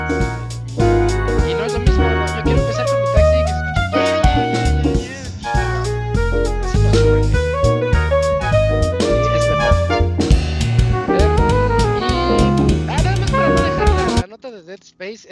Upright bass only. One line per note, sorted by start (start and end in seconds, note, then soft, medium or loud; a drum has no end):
0.00 0.17 D#2 medium
0.20 0.76 A#1 medium
0.79 1.36 G#1 medium
1.38 1.75 D#2 medium
1.76 1.85 F#2 medium
1.86 1.95 C#2 medium
1.95 2.41 D#2 medium
2.44 2.56 D2 medium
2.57 3.14 A#1 medium
3.16 3.73 D#2 medium
3.76 4.21 F#2 medium
4.24 4.33 F2 medium
4.34 4.62 A#2 medium
4.64 4.93 D2 medium
4.94 5.40 F#2 medium
5.42 muted upright bass stroke soft
5.54 6.11 A#1 medium
6.14 6.71 F1 medium
6.74 7.30 G#1 medium
7.33 7.61 D#2 medium
7.63 7.91 A#2 medium
7.92 8.29 D#2 medium
8.31 8.41 C#2 medium
8.41 8.51 A1 medium
8.52 8.79 G#1 medium
8.81 9.09 F2 medium
9.10 9.47 A#1 medium
9.50 9.59 D2 medium
9.59 9.69 A1 medium
9.71 9.98 F2 medium
9.99 10.27 F2 medium
10.30 10.59 D#2 medium
10.59 10.89 A#2 medium
10.89 11.06 F#2 medium
11.07 muted upright bass stroke soft
11.19 11.48 D#2 medium
11.49 11.78 G#1 medium
11.78 11.96 A#1 medium
11.96 muted upright bass stroke soft
12.09 12.38 B1 medium
12.39 12.67 C#2 medium
12.68 12.97 D#2 medium
12.98 13.27 A#1 medium
13.27 13.56 C#2 medium
13.57 13.67 F2 medium
13.67 13.76 D#2 medium
13.77 13.86 C#2 medium
13.86 14.03 D#2 medium
14.04 muted upright bass stroke soft
14.16 14.23 F#2 medium